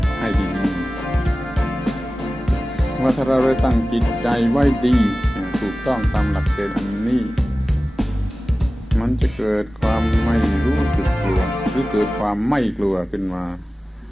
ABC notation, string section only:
X:1
M:4/4
L:1/8
Q:"Swing 16ths" 1/4=98
K:Dm
V:1 name="String section"
[D,F,A,CF] [D,F,A,CF] z [D,F,A,CF] z [D,F,A,CF]2 [D,F,A,CF] | [D,F,A,CF] [D,F,A,CF] z [D,F,A,CF] z [D,F,A,CF]2 [D,F,G,=B,F] | z8 | z8 |
[D,F,A,CF] [D,F,A,CF] z [D,F,A,CF] z [D,F,A,CF]2 [D,F,A,CF] |]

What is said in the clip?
ให้ดีๆ ว่าถ้าเราได้ตั้งจิตใจไว้ดีถูกต้องตามหลักเกณฑ์อันนี้มันจะเกิดความไม่รู้สึกกลัว หรือเกิดความไม่กลัวขึ้นมา